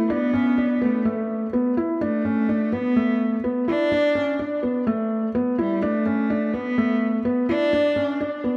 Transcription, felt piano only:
0.10 D4
0.33 C#4
0.58 D4
0.82 B3
1.05 A3
1.53 B3
1.77 E4
2.01 D4
2.25 C#4
2.49 D4
2.73 B3
2.96 A3
3.44 B3
3.68 E4
3.92 D4
4.15 C#4
4.39 D4
4.63 B3
4.87 A3
5.35 B3
5.58 E4
5.82 D4
6.06 C#4
6.30 D4
6.54 B3
6.78 A3
7.25 B3
7.49 E4
7.73 D4
7.96 C#4
8.20 D4
8.44 B3

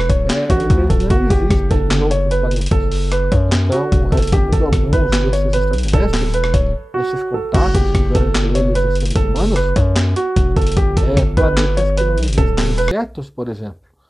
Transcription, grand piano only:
0.09 C#5
0.50 F#4
0.90 A4
1.10 F#4
1.30 G4
1.71 A4
2.11 C#5
2.31 B4
2.71 A4
3.12 B4
3.32 C#5
3.72 F#4
4.12 A4
4.33 G4
4.53 A4
4.93 B4
5.33 C#5
5.53 B4
5.94 A4
6.34 B4
6.54 C#5
6.94 F#4
7.34 A4
7.55 F#4
7.75 G4
8.15 A4
8.55 C#5
8.75 B4
9.16 A4
9.56 B4
9.76 C#5
10.16 F#4
10.57 A4
10.77 G4
10.97 A4
11.37 B4
11.77 C#5
11.97 B4
12.38 A4
12.78 B4

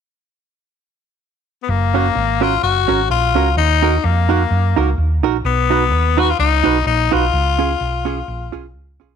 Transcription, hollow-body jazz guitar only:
1.94 C#4 F#4 A#4
2.15 muted hollow-body jazz guitar stroke
2.41 C#4 F#4 A#4
2.88 C#4 F#4 A#4
3.10 muted hollow-body jazz guitar stroke
3.35 C#4 F#4 A#4
3.82 D#4 F#4 A#4
4.29 D#4 F#4 A#4
4.76 D#4 F#4 A#4
5.23 D#4 F#4 A#4
5.70 D#4 F#4 B4
5.91 muted hollow-body jazz guitar stroke
6.17 D#4 F#4 B4
6.64 D#4 F#4 B4
6.85 muted hollow-body jazz guitar stroke
7.11 D#4 F#4 B4
7.58 C#4 F4 G#4
8.05 C#4 F4 G#4
8.52 C#4 F4 G#4
9.00 C#4 F4 G#4

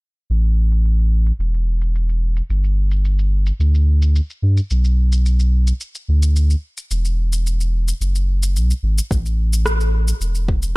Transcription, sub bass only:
0.30 A1
1.39 E1
2.50 G1
3.59 D2
4.42 G2
4.71 B1
6.08 D2
6.91 E1
8.01 F#1
8.56 B1
8.83 G#1
9.11 A1
10.20 E1

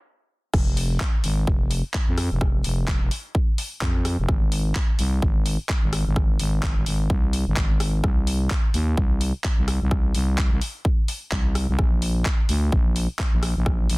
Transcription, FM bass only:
0.54 F1
1.24 G#1
1.47 F1
2.08 F2
2.32 F1
2.65 F1
3.02 F1
3.82 F2
4.19 F1
4.29 G#1
4.99 C2
5.22 G#1
5.83 G#1
6.07 G#1
6.40 G#1
6.77 G#1
6.87 G#1
7.10 C2
7.47 G#1
7.57 G#1
8.04 C2
8.74 D#2
8.97 C2
9.58 C2
9.82 C2
10.15 C2
10.52 C2
11.32 C2
11.69 C2
11.79 A#1
12.49 D2
12.72 A#1
13.33 A#1
13.57 A#1
13.89 A#1

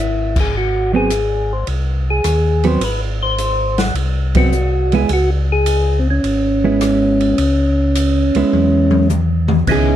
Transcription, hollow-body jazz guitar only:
0.93 F#3 B3 C4
2.64 F#3 B3 C4
4.36 F#3 B3 C4
4.93 G#3 B3 E4
6.64 G#3 B3 E4
8.36 G#3 B3 E4
9.72 G#4

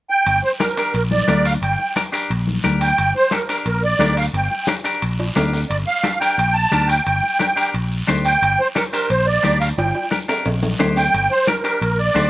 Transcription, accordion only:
0.10 G5
0.44 C5
0.61 A#4
0.78 A#4
0.95 A#4
1.11 D5
1.45 F5
1.63 G5
2.82 G5
3.16 C5
3.33 A#4
3.50 A#4
3.67 A#4
3.84 D5
4.18 F5
4.35 G5
5.70 D5
5.87 F5
6.20 G5
6.54 A5
6.88 G5
7.05 G5
8.25 G5
8.60 C5
8.76 A#4
8.93 A#4
9.11 C5
9.27 D5
9.61 F5
9.78 G5
10.97 G5
11.31 C5
11.47 A#4
11.65 A#4
11.82 A#4
11.99 D5

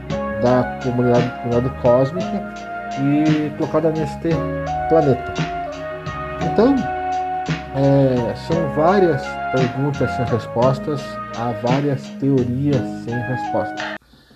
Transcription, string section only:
Already playing: D#4
0.10 C#3 C#4
2.21 G#3 A#3 D#4
4.32 D#3 C#4 D#4 F#4
8.51 C#3 C#4
10.63 G#3 A#3 D#4

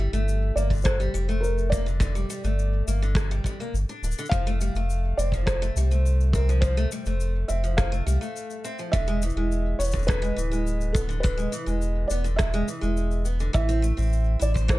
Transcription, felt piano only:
Already playing: E5
0.56 D5
0.84 C5
1.41 A#4
1.70 D5
4.29 F5
5.17 D5
5.46 C5
6.33 A#4
6.61 C5
7.48 E5
7.77 F5
8.92 E5
9.79 C#5
10.07 B4
10.93 A4
11.20 B4
12.07 D5
12.36 E5
13.54 E5
14.42 D5
14.70 C5

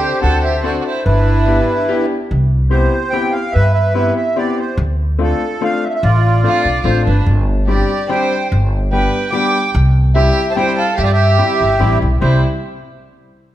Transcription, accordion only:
Already playing: G4 C5
0.22 C5 F#5
0.43 E5
0.64 D5
0.78 D5
0.85 C5
1.05 E4 B4
2.71 C5
3.10 G5
3.32 F5
3.52 B4 E5
3.73 E5
3.95 E5
4.16 E5
4.37 D5
4.59 C5
5.23 A4
5.64 F5
5.84 E5
5.89 E5
5.95 E5
6.04 F4 D5
6.43 D5
6.86 C5
7.07 B4
7.67 D5
8.08 G5
8.92 G5
9.31 D6
10.16 E5
10.51 A5
10.56 G5
10.79 F5
10.98 G4 E5
11.04 D5
11.13 G4 E5
12.22 C5

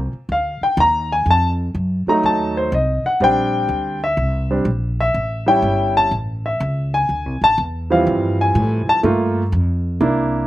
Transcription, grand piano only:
0.32 F5
0.63 G5
0.80 A#5
1.12 G#5
1.31 A5
2.08 F#3 A3 D#4 A#5
2.26 A5
2.57 C5
2.74 D#5
3.06 F#5
3.21 G3 C4 D4 G5
4.04 E5
4.51 G3 C4 D4
5.00 E5
5.46 G3 C#4 E4 G5
5.97 A5
6.46 E5
6.94 G#5
7.44 A5
7.90 E3 F3 G3 C4 F5
8.41 G#5
8.89 A5
9.03 A3 A#3 F4
10.01 A#3 D4 E4

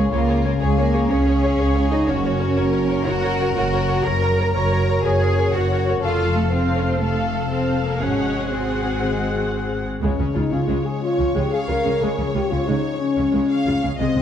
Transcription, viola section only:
0.12 G#4 C#5
0.28 G#4 C#5
0.44 G#4 C#5
0.60 G#4 C#5
0.77 G#4 C#5
0.93 G#4 C#5
1.10 G#4 C#5
1.26 G#4 C#5
1.43 G#4 C#5
1.59 G#4 C#5
1.75 G#4 C#5
1.91 G#4 C#5
2.07 A#4 C#5
2.24 A#4 C#5
2.39 A#4 C#5
2.56 A#4 C#5
2.72 A#4 C#5
2.89 A#4 C#5
3.05 A#4 C#5
3.23 A#4 C#5
3.40 A#4 C#5
3.57 A#4 C#5
3.72 A#4 C#5
3.88 A#4 C#5
4.05 A#4 C#5
4.22 A#4 C#5
4.38 A#4 C#5
4.55 A#4 C#5
4.71 A#4 C#5
4.88 A#4 C#5
5.05 A#4 C#5
5.21 A#4 C#5
5.39 A#4 C#5
5.55 A#4 C#5
5.71 A#4 C#5
5.88 A#4 C#5
6.04 A4 F5
6.54 A4 F5
7.02 A4 F5
7.51 A4 F5
8.01 G#4 F#5
8.52 G#4 F#5
10.03 G#3
10.19 G#3 C#4
10.35 G#3 F4
10.52 G#3 C#4
10.68 G#3
11.18 G#3 C#4
11.34 G#3
11.68 G#3 F4
11.85 G#3 C#4
12.02 G#3
12.18 G#3 C#4
12.34 G#3 F4
12.51 G#3 C#4
12.67 G#3
13.17 G#3 C#4
13.33 G#3
13.66 G#3 F4
13.83 G#3 C#4
14.00 G#3
14.16 G#3 C4

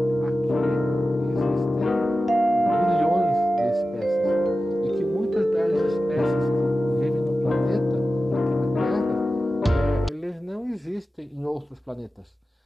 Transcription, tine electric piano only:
Already playing: C3 G3 D4 D#4 F4 A#4
0.49 C3 G3 D4
0.54 D#4 F4 A4
0.63 A#4
1.35 C3 G3 D4 D#4
1.41 F4 G4
1.81 G#3 D#4 F#4
1.86 B3 A#4
2.66 G3 D4 F4
2.72 A4 A#4
4.24 G3 D4 F4
4.29 A#4 C5
5.72 G3 D4 F4
5.77 A#4 C5
6.17 C3 G3 D4 D#4
6.22 F4 A#4
7.44 C3 G3 D4
7.49 D#4 F4 C5
8.31 C3 G3 D4
8.35 D#4 F4 A#4
8.75 G#3 D#4 F#4
8.80 B3 A#4
9.62 G3 D4 F4
9.67 A4 A#4

